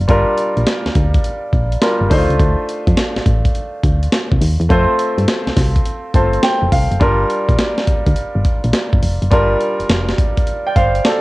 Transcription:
0.08 G1 G3 D4 F4 A#4, kick, closed hi-hat
0.38 closed hi-hat
0.57 A#1, closed hi-hat
0.66 snare, closed hi-hat
0.86 D2, snare
0.95 D2, kick, closed hi-hat
1.14 kick, closed hi-hat
1.24 closed hi-hat
1.53 A#1, kick, closed hi-hat
1.72 closed hi-hat
1.81 G3 D4 F4 A#4, snare, closed hi-hat
2.01 G1
2.10 D2 A3 D4 D#4 C5, kick, open hi-hat
2.18 F4
2.29 C#2, closed hi-hat
2.39 D2, kick, closed hi-hat
2.69 closed hi-hat
2.87 F2, kick, closed hi-hat
2.97 snare, closed hi-hat
3.16 A1, snare
3.26 A1, kick, closed hi-hat
3.45 kick, closed hi-hat
3.55 closed hi-hat
3.83 D2, kick, closed hi-hat
4.03 closed hi-hat
4.12 snare, closed hi-hat
4.31 C2, kick
4.41 D#2, open hi-hat
4.60 E2, closed hi-hat
4.69 F2 A3 C4 F4 C5, kick, closed hi-hat
4.99 closed hi-hat
5.18 G2, closed hi-hat
5.28 snare, closed hi-hat
5.47 C2, snare
5.57 C2, kick, snare, open hi-hat
5.76 kick, closed hi-hat
5.86 closed hi-hat
6.14 G1 A3 C4 F4 C5 A5, kick, closed hi-hat
6.33 closed hi-hat
6.43 G5, snare, closed hi-hat
6.62 F1
6.72 C2 F5, kick, open hi-hat
6.91 F#1, closed hi-hat
7.00 G1 G3 D4 F4 A#4, kick, closed hi-hat
7.30 closed hi-hat
7.49 A#1, kick, closed hi-hat
7.58 snare, closed hi-hat
7.78 snare
7.87 D2, kick, closed hi-hat
8.06 D2, kick, closed hi-hat
8.16 G1, closed hi-hat
8.35 G1
8.45 kick, closed hi-hat
8.64 A#1, closed hi-hat
8.73 snare, closed hi-hat
8.93 G1, kick
9.03 F1, open hi-hat
9.22 F#1, closed hi-hat
9.31 G1 G3 D4 F4 A#4, kick, closed hi-hat
9.61 closed hi-hat
9.80 F1, closed hi-hat
9.89 F1, snare, closed hi-hat
10.09 snare
10.18 kick, closed hi-hat
10.37 kick, closed hi-hat
10.47 closed hi-hat
10.67 D5 G5
10.76 G1 C5 F5, kick, closed hi-hat
10.95 closed hi-hat
11.05 A4 D5, snare, closed hi-hat

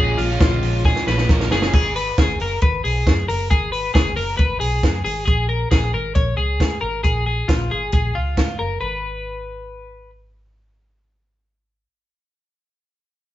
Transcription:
Already playing: A#1 A#2 F3 G#3 C#4 G#4
0.18 A#1 F4, open hi-hat
0.28 F3 G#3 C#4
0.40 A#1 F4, kick, snare, closed hi-hat
0.50 F3 G#3 C#4
0.63 A#1, open hi-hat
0.85 G#4, kick, snare
0.96 snare
1.06 A#1 A#2 F3 G#3 C#4 B4, snare
1.18 snare
1.28 A#1 A#2 F3 G#3 C#4 A#4, kick, snare
1.40 snare
1.50 F#1 A#2 F3 G#3 C#4 G#4, snare
1.62 snare
1.73 G#1 G#4, kick, crash
1.96 B4, open hi-hat
2.18 G#1 G#4, kick, snare, closed hi-hat
2.40 F#1 A#4, open hi-hat
2.62 G#1 B4, kick, closed hi-hat
2.84 B1 G#4, open hi-hat
3.07 F#2, kick, snare, closed hi-hat
3.28 F#1 A#4, open hi-hat
3.50 G#1 G#4, kick, closed hi-hat
3.72 B4, open hi-hat
3.94 G#1 G#4, kick, snare, closed hi-hat
4.16 F#1 A#4, open hi-hat
4.37 G#1 B4, kick, closed hi-hat
4.60 B1 G#4, open hi-hat
4.83 F#2, kick, snare, closed hi-hat
5.05 G#1 G#4, open hi-hat
5.25 A#1 G#4, kick, closed hi-hat
5.49 A#4
5.71 A#1 G#4, kick, snare, closed hi-hat
5.93 G#1 A#4
6.15 A#1 C#5, kick, closed hi-hat
6.37 C#2 G#4
6.60 G#2, kick, snare, closed hi-hat
6.81 G#1 A#4
7.04 A#1 G#4, kick, closed hi-hat
7.26 G#4
7.48 A#1 F4, kick, snare, closed hi-hat
7.71 G#1 G#4
7.92 A#1 G#4, kick, closed hi-hat
8.15 C#2 F4
8.37 G#2, kick, snare, closed hi-hat
8.59 F#1 A#4
8.81 G#1 B4

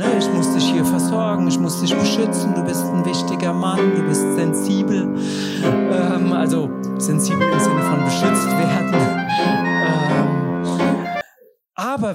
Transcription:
0.03 F2 C3 F3 G#3 C4 F4
1.90 F2 F3 G#3 C#4 F4
3.76 G1 B2 D3 G3 B3 G4
5.63 C2 C3 F3 G#3 C4 F4
6.57 C2
7.30 C#5
7.40 C5
7.51 F2 C3 F3 G#3 C4 F4
7.76 E5
7.86 F5
7.99 F5
8.21 C2 C3 F3 G#3 C4 F4 E5
8.46 F5
8.68 E5
8.92 F2 C3 F3 G#3 C4 F4 F5
9.17 G5
9.29 G#5
9.38 F2 F3 G#3 C#4 F4
9.64 A#5
10.09 F2 F3 G#3 C#4 F4
10.79 F2 F3 G#3 C#4 F4
11.04 F5
11.15 D5

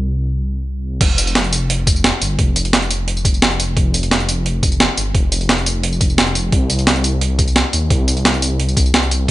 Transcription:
Already playing: C2
1.01 F1, kick, closed hi-hat, crash
1.18 closed hi-hat, tambourine
1.27 closed hi-hat, tambourine
1.35 snare, closed hi-hat
1.44 closed hi-hat
1.53 closed hi-hat, tambourine
1.70 closed hi-hat
1.87 kick, closed hi-hat, tambourine
1.96 tambourine
2.04 snare, closed hi-hat
2.22 G1, closed hi-hat, tambourine
2.39 F1, kick, closed hi-hat
2.56 closed hi-hat, tambourine
2.65 closed hi-hat, tambourine
2.73 snare, closed hi-hat
2.82 closed hi-hat
2.91 closed hi-hat, tambourine
3.08 closed hi-hat
3.17 tambourine
3.25 kick, closed hi-hat, tambourine
3.34 tambourine
3.42 snare, closed hi-hat
3.51 closed hi-hat
3.60 closed hi-hat, tambourine
3.77 F1, kick, closed hi-hat
3.94 closed hi-hat, tambourine
4.03 closed hi-hat, tambourine
4.11 snare, closed hi-hat
4.20 closed hi-hat
4.29 closed hi-hat, tambourine
4.46 closed hi-hat
4.63 kick, closed hi-hat, tambourine
4.72 tambourine
4.80 snare, closed hi-hat
4.97 G1, closed hi-hat, tambourine
5.15 F1, kick, closed hi-hat
5.32 closed hi-hat, tambourine
5.41 closed hi-hat, tambourine
5.49 F1, snare, closed hi-hat
5.58 closed hi-hat
5.66 closed hi-hat, tambourine
5.83 closed hi-hat
5.92 tambourine
6.01 kick, closed hi-hat, tambourine
6.10 tambourine
6.18 snare, closed hi-hat
6.27 closed hi-hat
6.35 closed hi-hat, tambourine
6.52 C2, kick, closed hi-hat
6.70 closed hi-hat, tambourine
6.79 closed hi-hat, tambourine
6.87 snare, closed hi-hat
6.96 closed hi-hat
7.04 closed hi-hat, tambourine
7.21 closed hi-hat
7.39 kick, closed hi-hat, tambourine
7.48 tambourine
7.56 snare, closed hi-hat
7.73 D#2, closed hi-hat, tambourine
7.90 C2, kick, closed hi-hat
8.08 closed hi-hat, tambourine
8.17 closed hi-hat, tambourine
8.25 C2, snare, closed hi-hat
8.34 closed hi-hat
8.42 closed hi-hat, tambourine
8.60 closed hi-hat
8.69 tambourine
8.77 kick, closed hi-hat, tambourine
8.86 tambourine
8.94 snare, closed hi-hat
9.03 closed hi-hat
9.11 closed hi-hat, tambourine

